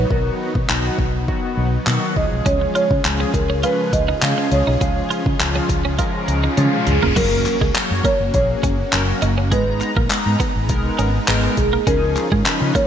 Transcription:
Already playing: F#3 B3 D#4 B4
0.10 B1 D#3 F#3 B3 F#4 A#4, kick
0.55 B2, kick
0.69 B1 D#3 F#3 B3 F#4, clap
0.98 B1, kick
1.28 D#3 F#3 B3 F#4, kick
1.57 B1
1.87 B2 D#3 F#3 B3 F#4, clap
2.16 C#2 C#3 F3 G#3 C#4 F4 G#4 D#5, kick
2.32 B1
2.46 C#2 C#4 C#5, kick, closed hi-hat
2.61 muted clean electric guitar stroke
2.75 F4 C#5, closed hi-hat
2.91 C#3, kick
3.04 C#2 F3 G#3 C#4 G#4, clap, closed hi-hat
3.20 C#4
3.34 C#2 A#4, muted clean electric guitar stroke, kick, closed hi-hat
3.50 C#4
3.63 F3 G#3 C#4 F4 B4, closed hi-hat
3.93 C#2 D#5, muted clean electric guitar stroke, kick, closed hi-hat
4.08 D#4
4.22 C#3 F3 G#3 C#4 G#4 F5, clap, closed hi-hat
4.38 C#4
4.51 C#2 C#5, muted clean electric guitar stroke, closed hi-hat
4.67 B1 D#4
4.81 C#2 F3 G#3 C#4 G#4 F5, kick, closed hi-hat, riser
5.10 F4, closed hi-hat
5.26 C#3, muted clean electric guitar stroke, kick
5.40 C#2 F3 G#3 C#4 F4, clap, closed hi-hat
5.56 C#4
5.69 C#2, muted clean electric guitar stroke, kick, closed hi-hat
5.85 C#4
5.99 F3 G#3 C#4 F4 A#4, kick, closed hi-hat
6.28 C#2, muted clean electric guitar stroke, closed hi-hat
6.44 D#4
6.57 C#3 F3 G#3 C#4 F4, closed hi-hat, high tom
6.73 mid tom
6.87 C#2 G#4, muted clean electric guitar stroke, closed hi-hat, mid tom
7.02 F1 A#3, floor tom
7.16 F#1 F#3 A#3 C#4 F#4 A#4, kick, closed hi-hat, crash, impact
7.46 muted clean electric guitar stroke, clap, closed hi-hat
7.61 C#2 G#3, kick
7.75 F#3 A#3 C#4 C#5, clap, closed hi-hat
7.91 F#2
8.04 A#3 C#5, kick, closed hi-hat
8.20 F#1
8.34 A#1 F#3 A#3 C#4 G#4 C#5, kick, closed hi-hat
8.63 F#1 C#4, kick, closed hi-hat
8.93 F#1 F#3 A#3 C#4 A#4, muted clean electric guitar stroke, clap, closed hi-hat
9.22 F#1 D#4, closed hi-hat
9.38 C#4
9.51 G#1 G#3 B3 D#4 B4 A#5, kick, closed hi-hat
9.81 muted clean electric guitar stroke, clap, closed hi-hat
9.96 A#1 A#3, kick
10.10 G#3 B3 D#4 A#5, muted fingered electric bass stroke, clap, closed hi-hat
10.26 G#2
10.40 B3, kick, closed hi-hat
10.55 G#1
10.69 B1 G#3 B3 D#4 A#4, kick, closed hi-hat
10.99 G#1 C#4, closed hi-hat
11.28 G#1 G#3 B3 D#4 A#4, clap, closed hi-hat
11.44 muted clean electric guitar stroke
11.57 B1 G#4, kick, closed hi-hat
11.73 A#3
11.87 C#2 C#3 F3 C#4 D#4 F4 G#4 A#4, kick, closed hi-hat
12.16 muted clean electric guitar stroke, clap, closed hi-hat
12.32 G#2 G#3, kick
12.46 F3 C#4 D#4 B4, clap, closed hi-hat
12.61 C#3
12.75 A#3 C#5, kick, closed hi-hat

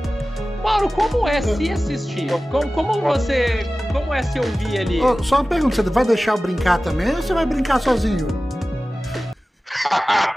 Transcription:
Already playing: D#3 F#3 A#3 D#4 A#4 C#5 D#5 F#5 D#6
0.04 D#1, kick, closed hi-hat
0.36 G#3 G#4, closed hi-hat
0.58 F#3 F#4
0.79 E3 E4 D#5, closed hi-hat
0.90 C#1, closed hi-hat
1.01 D#4 D#5, snare
1.11 D#1, kick, closed hi-hat
1.22 C#4 C#5
1.33 closed hi-hat
1.39 E3 G#3
1.43 C#2 G#3 C#4 G#4 C#5 E5 G#5 E6, kick, closed hi-hat
1.49 E4
1.65 C#5, closed hi-hat
1.76 C#2, kick, closed hi-hat
1.86 C#3
2.08 F#3 F#4 E5
2.18 closed hi-hat
2.29 snare, closed hi-hat
2.51 B1 G#3 G#4 F#5
2.61 closed hi-hat
2.83 C#3
2.93 closed hi-hat
3.15 C#2 A#3 A#4 E5, kick, closed hi-hat
3.47 C#2, kick, closed hi-hat
3.79 B1 G#3 G#4, cross-stick, closed hi-hat
3.90 C#2, kick
4.01 F#3 F#4
4.22 C#3 E3 E4 G#5, kick, closed hi-hat
4.33 closed hi-hat
4.44 D#2 D#4 D#5, snare
4.54 G#2, kick, closed hi-hat
4.60 closed hi-hat
4.65 C#4 C#5, cross-stick, closed hi-hat
4.71 closed hi-hat
4.76 closed hi-hat
4.81 D#3 F#3
4.86 D#1 A#3 A#4 D#5 F#5 D#6, kick, closed hi-hat
4.92 D#4
5.08 C#1 A#4, closed hi-hat
5.19 D#1, kick, closed hi-hat
5.29 F#1
5.51 F#3 F#4 C#5
5.61 closed hi-hat
5.72 snare, closed hi-hat
5.94 G#3 G#4 D#5
6.04 closed hi-hat
6.36 closed hi-hat
6.58 D#1 A#3 A#4 C#5, kick, closed hi-hat
6.79 D#2
6.90 D#1, kick, closed hi-hat
7.22 G#3 G#4, closed hi-hat
7.44 F#3 F#4
7.65 E3 E4 D#5, closed hi-hat
7.76 C#1, closed hi-hat
7.86 D#4 D#5, snare
7.97 D#1, kick, closed hi-hat
8.08 C#4 C#5
8.19 closed hi-hat
8.24 D#3 F#3
8.29 B1 B3 B4 C#5, kick, closed hi-hat
8.35 C#4
8.51 F#3 C#5, closed hi-hat
8.61 B1, kick, closed hi-hat
8.72 B2
8.93 F#3 F#4 E5
9.04 closed hi-hat
9.15 snare, closed hi-hat

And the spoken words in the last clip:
Né? Mauro, como é, é se assistir? Como, como você. Como é se ouvir ali? Oh, só uma pergunta: você vai deixar eu brincar também ou você vai brincar sozinho?